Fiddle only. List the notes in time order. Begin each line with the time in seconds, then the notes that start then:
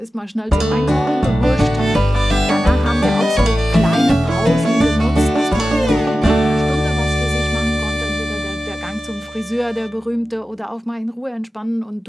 1.42 D4
1.59 F#4
1.78 A4
1.95 B4
2.14 D5
2.31 E5
2.49 C#5
2.65 B4
2.84 C#5
3.02 D5
3.21 D#5
3.36 C#5
3.57 D5
3.74 E5
3.93 F5
4.09 E5
4.28 C#5
4.45 B4
4.64 C#5
4.80 D5
4.99 F#4
5.16 A4
5.35 D5
5.53 C#5
6.21 D5